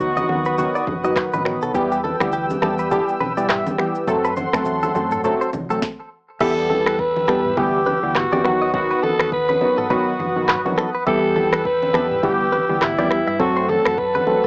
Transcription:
Already playing: fingered electric bass D2, synth keys F#3 B3 D#4 F#4, alto saxophone F#4, analog synth pad B4 F#5 D#6
0.00 kick
0.17 clean electric guitar D#5, high conga, shaker
0.29 fingered electric bass D#2, synth keys D#3 F#3 B3 F#4, high conga
0.45 clean electric guitar B4, shaker
0.57 synth keys D#3 F#3 B3 F#4, low conga, shaker
0.75 clean electric guitar D5, shaker
0.87 fingered electric bass F#1, kick, high conga
1.04 synth keys D#3 F#3 B3 F#4, clean electric guitar D#5, shaker
1.16 finger snap, kick, cross-stick, clap, shaker
1.33 fingered electric bass A1, clean electric guitar B4, high conga, shaker
1.45 synth keys D#3 F#3 B3 F#4, finger snap, cross-stick
1.62 fingered electric bass B1, clean electric guitar A4, shaker
1.74 fingered electric bass E2, synth keys E3 G3 B3 G4, analog synth pad G5 E6, kick, low conga, shaker
1.92 clean electric guitar G4, shaker
2.04 clean electric guitar A4, high conga
2.20 fingered electric bass D2, synth keys E3 G3 B3 G4, finger snap, kick, cross-stick, high conga, shaker
2.32 clean electric guitar G4, shaker
2.50 high conga, shaker
2.62 fingered electric bass E2, synth keys E3 G3 B3 G4, clean electric guitar A4, finger snap, cross-stick, high conga
2.78 clean electric guitar B4, shaker
2.91 synth keys E3 G3 B3 G4, clean electric guitar A4, kick, low conga, shaker
3.08 shaker
3.20 fingered electric bass B1, clean electric guitar B4, high conga
3.37 synth keys E3 G3 B3 G4, clean electric guitar D5, shaker
3.49 clean electric guitar E5, finger snap, kick, cross-stick, clap, mid tom, shaker
3.67 high conga, shaker
3.78 synth keys E3 G3 B3 G4, finger snap, cross-stick
3.95 shaker
4.07 fingered electric bass F#2, synth keys F#3 A3 C4 A4, analog synth pad A4 F#5 C6, kick, low conga, shaker
4.25 clean electric guitar B4, shaker
4.36 clean electric guitar C5, high conga, shaker
4.53 fingered electric bass E2, synth keys F#3 A3 C4 A4, finger snap, kick, cross-stick, high conga, shaker
4.65 kick, shaker
4.83 clean electric guitar A4, high conga, shaker
4.95 fingered electric bass F#2, synth keys F#3 A3 C4 A4, high conga, shaker
5.11 clean electric guitar A4, mid tom, shaker
5.24 synth keys F#3 A3 C4 A4, low conga, shaker
5.41 clean electric guitar C5, shaker
5.53 fingered electric bass C2, kick, high conga, shaker
5.70 synth keys F#3 A3 C4 A4, clean electric guitar A4, shaker
5.82 kick, snare
6.40 fingered electric bass E2, synth keys E3 G3 B3 G4, alto saxophone A4, analog synth pad B4 G5 E6, clean electric guitar E5, kick, crash, low conga
6.70 clean electric guitar A4, high conga
6.86 clean electric guitar B4, finger snap, cross-stick
6.99 alto saxophone B4, kick
7.16 high conga
7.28 fingered electric bass E2, synth keys E3 G3 B3 G4, clean electric guitar A4, finger snap, cross-stick, high conga
7.45 mid tom
7.57 fingered electric bass D2, synth keys E3 G3 B3 G4, alto saxophone G4, kick, low conga
7.86 clean electric guitar B4, high conga
8.03 fingered electric bass D2, synth keys E3 G3 B3 G4
8.15 alto saxophone F#4, finger snap, kick, cross-stick, clap, mid tom
8.32 fingered electric bass E2, synth keys E3 G3 B3 G4, clean electric guitar D5, high conga
8.44 fingered electric bass D#2, synth keys D#3 F#3 B3 F#4, analog synth pad F#5 D#6, finger snap, cross-stick
8.62 clean electric guitar D#5
8.73 synth keys D#3 F#3 B3 F#4, alto saxophone F#4, kick, low conga
8.91 clean electric guitar B4
9.03 clean electric guitar A4, alto saxophone A4, high conga
9.19 fingered electric bass D#2, finger snap, cross-stick
9.32 alto saxophone B4, kick
9.49 clean electric guitar B4, high conga
9.61 synth keys D#3 F#3 B3 F#4, high conga
9.78 clean electric guitar A4, mid tom
9.90 synth keys D#3 F#3 B3 F#4, alto saxophone F#4, clean electric guitar B4, kick, low conga
10.19 fingered electric bass F#1, high conga
10.36 synth keys D#3 F#3 B3 F#4
10.48 clean electric guitar B4, finger snap, kick, cross-stick, clap, mid tom
10.65 synth keys D#3 F#3 B3 F#4, high conga
10.78 clean electric guitar A4, finger snap, cross-stick
10.95 clean electric guitar B4
11.06 fingered electric bass E2, synth keys E3 G3 B3 G4, alto saxophone A4, clean electric guitar E5, analog synth pad G5 E6, kick, low conga
11.36 clean electric guitar A4, high conga
11.52 clean electric guitar B4, finger snap, cross-stick
11.65 alto saxophone B4, kick
11.82 high conga
11.94 fingered electric bass E2, synth keys E3 G3 B3 G4, clean electric guitar A4, finger snap, cross-stick, high conga
12.11 mid tom
12.23 fingered electric bass D2, synth keys E3 G3 B3 G4, alto saxophone G4, kick, low conga
12.52 clean electric guitar B4, high conga
12.69 fingered electric bass D2, synth keys E3 G3 B3 G4
12.81 alto saxophone E4, finger snap, kick, cross-stick, clap, mid tom
12.98 fingered electric bass E2, synth keys E3 G3 B3 G4, clean electric guitar D5, high conga
13.11 finger snap, cross-stick
13.27 fingered electric bass G2, clean electric guitar E5
13.39 fingered electric bass F#2, synth keys F#3 A3 C4 A4, alto saxophone F#4, analog synth pad A4 F#5 A5, kick, low conga
13.57 clean electric guitar C5
13.69 clean electric guitar A4, alto saxophone A4, high conga
13.85 fingered electric bass F#2, finger snap, cross-stick
13.98 alto saxophone B4, kick
14.15 clean electric guitar B4, high conga
14.26 synth keys F#3 A3 C4 A4, high conga

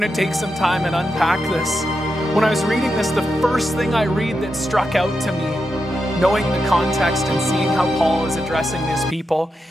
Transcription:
Already playing: harp G3
0.03 grand piano D#2, double bass section D#2, harp D#3, cello section D#3, viola section G3 D#4, violin section G4 A#4 G5
0.59 grand piano A#2, harp G3
1.15 grand piano D#4 A#4, harp A#4, violin section C6
1.69 grand piano G3, harp G3
2.21 grand piano D#2, harp D#3, violin section A#5
2.73 grand piano A#2, harp D#4
3.27 grand piano D#4 A#4, harp A#4
3.80 grand piano G3, harp G3
4.32 grand piano C2, double bass section C2, harp C3, cello section C3, viola section G3 D#4, violin section G4 C5 D#5
4.85 grand piano G2, harp C4
5.38 harp D#4, grand piano D#4 C5
5.90 grand piano G3, harp C4, violin section F5
6.42 grand piano C2, harp C3, violin section G5
6.94 grand piano G2, harp G3
7.47 harp D#4, grand piano D#4 C5
8.00 grand piano G3, harp C4
8.51 double bass section C2, grand piano C2, harp C3, cello section C3, viola section A#3 D#4, violin section G#4 C5 G#5
9.05 grand piano C3, harp G#3

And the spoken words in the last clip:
to take some time and unpack this. When I was reading this, the first thing I read that struck out to me, knowing the context and seeing how Paul is addressing these people,